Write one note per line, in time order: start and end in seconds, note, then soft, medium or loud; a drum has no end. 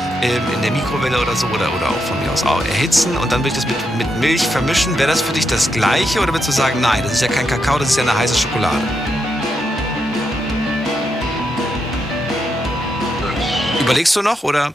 0.00 0.98 F#2 medium
0.00 0.99 C#3 loud
0.00 0.99 F#3 medium
0.00 0.30 F#5 medium
0.09 0.24 F#1 medium
0.09 crash medium
0.26 0.41 F#1 medium
0.30 0.65 E5 loud
0.45 0.60 F#1 medium
0.45 snare loud
0.45 crash medium
0.63 0.78 F#1 medium
0.63 0.84 D#5 medium
0.82 0.97 C#2 medium
0.82 1.17 C#5 medium
0.82 kick medium
0.82 crash medium
0.98 1.13 F#1 loud
1.17 1.32 B1 medium
1.17 1.88 B2 medium
1.17 1.88 F#3 loud
1.17 1.89 B3 loud
1.17 1.55 C#5 medium
1.17 kick loud
1.17 crash medium
1.33 1.48 B1 medium
1.51 1.67 B1 medium
1.51 crash medium
1.56 1.73 B4 medium
1.69 1.85 B1 medium
1.73 2.40 E5 medium
1.88 2.03 E1 medium
1.88 2.59 E2 medium
1.88 2.59 B2 loud
1.88 2.59 E3 medium
1.88 snare loud
1.88 crash medium
2.06 2.21 E1 medium
2.25 2.54 E1 loud
2.25 kick medium
2.25 snare medium
2.44 snare medium
2.60 2.75 A1 medium
2.60 2.76 A2 medium
2.60 2.77 E3 loud
2.60 2.78 A3 loud
2.60 kick loud
2.60 crash loud
2.60 crash medium
2.77 2.92 A1 medium
2.77 2.94 A2 medium
2.77 2.95 E3 medium
2.95 3.10 A1 medium
2.95 3.11 A2 medium
2.95 3.12 E3 medium
2.95 snare loud
2.95 crash medium
3.12 3.29 A1 medium
3.12 3.28 A2 medium
3.12 3.29 E3 medium
3.12 3.49 A5 medium
3.12 kick medium
3.30 3.47 A1 medium
3.30 3.47 A2 medium
3.30 3.48 E3 medium
3.30 kick loud
3.30 crash medium
3.49 3.64 A1 medium
3.49 3.65 A2 medium
3.49 3.66 E3 medium
3.49 3.69 G#5 medium
3.66 3.83 A1 medium
3.66 3.82 A2 medium
3.66 3.83 E3 medium
3.66 3.85 A3 loud
3.66 3.86 A5 medium
3.66 snare loud
3.66 crash medium
3.84 4.00 A1 loud
3.84 4.01 A2 medium
3.84 4.02 E3 medium
3.84 4.02 G#5 medium
4.02 4.19 A1 loud
4.02 4.20 A2 medium
4.02 4.20 E3 medium
4.02 4.21 F#5 medium
4.02 kick loud
4.02 crash medium
4.21 4.36 A1 medium
4.21 4.38 A2 medium
4.21 4.39 E3 medium
4.21 4.39 E5 medium
4.39 4.54 A1 medium
4.39 4.56 A2 medium
4.39 4.57 E3 medium
4.39 4.57 F#5 medium
4.39 snare loud
4.39 crash medium
4.58 4.73 A1 medium
4.58 4.74 A2 medium
4.58 4.74 E3 medium
4.58 4.76 E5 medium
4.58 kick medium
4.75 4.91 A1 medium
4.75 4.92 A2 medium
4.75 4.92 E3 medium
4.75 4.95 C#5 medium
4.75 kick loud
4.75 crash medium
4.94 5.09 A1 medium
4.94 5.10 A2 medium
4.94 5.10 E3 medium
4.94 5.30 E5 medium
5.11 5.27 A1 medium
5.11 5.29 A2 medium
5.11 5.29 E3 medium
5.11 5.29 A3 loud
5.11 snare loud
5.11 crash medium
5.30 5.45 F#1 medium
5.30 5.46 A2 medium
5.30 5.47 E3 medium
5.48 5.63 E1 loud
5.48 5.65 E2 medium
5.48 5.65 B2 loud
5.48 5.65 E3 loud
5.48 kick loud
5.48 crash medium
5.66 5.80 E1 loud
5.66 5.82 E2 medium
5.66 5.82 B2 medium
5.83 5.98 E1 medium
5.83 6.00 E2 medium
5.83 6.00 B2 medium
5.83 snare loud
5.83 crash medium
6.01 6.17 E1 medium
6.01 6.18 E2 medium
6.01 6.18 B2 medium
6.01 6.36 B5 medium
6.01 kick medium
6.19 6.35 E1 medium
6.19 6.36 E2 medium
6.19 6.36 B2 medium
6.19 kick loud
6.19 crash medium
6.36 6.51 E1 medium
6.36 6.54 E2 medium
6.36 6.54 B2 medium
6.36 6.55 G5 medium
6.55 6.69 E1 loud
6.55 6.72 E2 medium
6.55 6.73 B2 medium
6.55 6.73 E3 loud
6.55 6.73 E5 medium
6.55 snare loud
6.55 crash medium
6.73 6.87 E1 medium
6.73 6.89 E2 medium
6.73 6.90 B2 loud
6.73 6.93 D5 loud
6.92 7.06 E1 loud
6.92 7.07 E2 medium
6.92 7.08 B2 medium
6.92 7.09 E5 loud
6.92 kick loud
6.92 crash medium
7.09 7.23 E1 medium
7.09 7.26 E2 medium
7.09 7.26 B2 medium
7.09 7.26 D5 medium
7.26 7.41 E1 medium
7.26 7.44 E2 medium
7.26 7.45 B2 medium
7.26 7.45 B4 medium
7.26 snare loud
7.26 crash medium
7.46 7.60 E1 medium
7.46 7.61 E2 medium
7.46 7.62 B2 medium
7.46 7.63 G4 medium
7.46 kick medium
7.62 7.77 E1 medium
7.62 7.80 E2 medium
7.62 7.80 B2 medium
7.62 7.80 B4 medium
7.62 kick loud
7.62 crash medium
7.79 7.94 E1 medium
7.79 7.98 E2 medium
7.79 7.97 B2 medium
7.79 7.98 G4 loud
7.97 8.12 E1 medium
7.97 8.16 E2 medium
7.97 8.16 B2 medium
7.97 8.17 E3 loud
7.97 8.34 G#4 loud
7.97 snare medium
8.17 8.31 E2 loud
8.17 8.33 E2 medium
8.17 8.33 B2 medium
8.17 snare medium
8.35 8.49 D2 medium
8.35 8.50 D3 medium
8.35 8.50 A3 medium
8.35 8.52 D4 loud
8.35 kick loud
8.35 crash medium
8.52 8.66 D2 medium
8.52 8.68 D3 medium
8.52 8.68 A3 medium
8.52 8.71 D4 medium
8.52 8.71 F#5 loud
8.70 8.84 D2 medium
8.70 8.86 D3 medium
8.70 8.86 A3 medium
8.70 8.89 D4 medium
8.70 8.87 G#5 medium
8.70 snare loud
8.70 crash medium
8.87 9.03 D2 medium
8.87 9.04 D3 medium
8.87 9.04 A3 medium
8.87 9.05 D4 medium
8.87 9.05 F#5 loud
8.87 kick medium
9.05 9.21 D2 medium
9.05 9.22 D3 medium
9.05 9.22 A3 medium
9.05 9.24 D4 loud
9.05 9.24 G#5 medium
9.05 kick loud
9.05 crash medium
9.24 9.38 D2 medium
9.24 9.40 D3 medium
9.24 9.40 A3 medium
9.24 9.41 D4 medium
9.24 9.40 F#5 loud
9.40 9.56 D2 medium
9.40 9.58 D3 medium
9.40 9.58 A3 loud
9.40 9.59 D4 loud
9.40 9.58 G#5 loud
9.40 snare loud
9.40 crash medium
9.58 9.74 D2 medium
9.58 9.75 D3 medium
9.58 9.76 A3 medium
9.58 9.77 D4 medium
9.58 10.28 A5 medium
9.76 9.92 D2 loud
9.76 9.93 D3 medium
9.76 9.93 A3 medium
9.76 9.95 D4 loud
9.76 kick loud
9.76 crash medium
9.95 10.10 D2 medium
9.95 10.11 D3 medium
9.95 10.12 A3 medium
9.95 10.13 D4 medium
10.13 10.28 D2 loud
10.13 10.29 D3 medium
10.13 10.30 A3 medium
10.13 10.30 D4 medium
10.13 snare loud
10.13 crash medium
10.31 10.46 D2 medium
10.31 10.47 D3 medium
10.31 10.48 A3 medium
10.31 10.48 D4 loud
10.31 kick medium
10.49 10.63 D2 medium
10.49 10.65 D3 medium
10.49 10.66 A3 medium
10.49 10.66 D4 loud
10.49 kick loud
10.49 crash medium
10.65 10.81 D2 loud
10.65 10.83 D3 medium
10.65 10.83 A3 medium
10.65 10.83 D4 medium
10.65 10.83 D5 loud
10.84 10.99 D2 loud
10.84 11.00 D3 medium
10.84 11.01 A3 medium
10.84 11.02 D4 loud
10.84 11.19 E5 loud
10.84 snare loud
10.84 crash medium
11.02 11.18 D2 medium
11.02 11.18 D3 medium
11.02 11.19 A3 medium
11.02 11.20 D4 medium
11.21 11.36 E1 medium
11.21 11.38 E2 loud
11.21 11.38 B2 loud
11.21 11.38 E3 loud
11.21 11.38 B5 loud
11.21 kick loud
11.21 crash medium
11.39 11.53 E1 medium
11.39 11.55 E2 medium
11.39 11.55 B2 medium
11.39 11.58 E3 loud
11.39 11.74 B5 loud
11.57 11.71 E1 medium
11.57 11.73 E2 medium
11.57 11.73 B2 medium
11.57 11.74 E3 medium
11.57 snare loud
11.57 crash medium
11.74 11.89 E1 medium
11.74 11.91 E2 medium
11.74 11.90 B2 medium
11.74 11.93 E3 medium
11.74 kick medium
11.92 12.07 E1 medium
11.92 12.08 E2 medium
11.92 12.09 B2 medium
11.92 12.10 E3 loud
11.92 kick loud
11.92 crash medium
12.10 12.25 E1 medium
12.10 12.27 E2 medium
12.10 12.27 B2 medium
12.10 12.29 E3 medium
12.10 12.28 D5 loud
12.28 12.43 E1 medium
12.28 12.45 E2 loud
12.28 12.45 B2 medium
12.28 12.45 E3 loud
12.28 12.64 E5 medium
12.28 snare loud
12.28 crash medium
12.46 12.61 E1 loud
12.46 12.62 E2 medium
12.46 12.62 B2 medium
12.46 12.64 E3 medium
12.64 12.79 E1 loud
12.64 12.81 E2 medium
12.64 12.81 B2 medium
12.64 12.82 E3 loud
12.64 12.82 B5 loud
12.64 kick loud
12.64 crash medium
12.82 12.96 E1 medium
12.82 12.99 E2 medium
12.82 12.99 B2 medium
12.82 13.00 E3 medium
12.82 13.17 B5 loud
13.00 13.15 E1 medium
13.00 13.16 E2 medium
13.00 13.16 B2 medium
13.00 13.18 E3 loud
13.00 snare loud
13.00 crash medium
13.19 13.33 E1 medium
13.19 13.34 E2 medium
13.19 13.34 B2 medium
13.19 13.36 E3 medium
13.19 kick medium
13.36 13.50 E1 medium
13.36 13.52 E2 medium
13.36 13.52 B2 medium
13.36 13.54 E3 loud
13.36 13.54 F#5 loud
13.36 kick loud
13.36 snare medium
13.53 13.67 E1 medium
13.53 13.70 E2 medium
13.53 13.70 B2 medium
13.53 13.71 E3 medium
13.53 13.73 C#5 loud
13.71 13.86 E1 loud
13.71 13.88 E2 medium
13.71 13.88 B2 loud
13.71 13.89 E3 loud
13.71 13.90 B4 medium
13.71 snare loud
13.89 13.96 E1 loud
13.89 13.96 E2 medium
13.89 13.96 B2 medium
13.89 13.96 E3 loud
13.89 13.96 B4 loud
13.89 snare loud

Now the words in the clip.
ähm, in der Mikrowelle oder so oder, oder auch von mir aus erhitzen und dann würde ich das mit, mit Milch vermischen. Wäre das für dich das Gleiche oder würdest du sagen, nein, das ist ja kein Kakao, das ist ja eine heiße Schokolade? Überlegst du noch oder?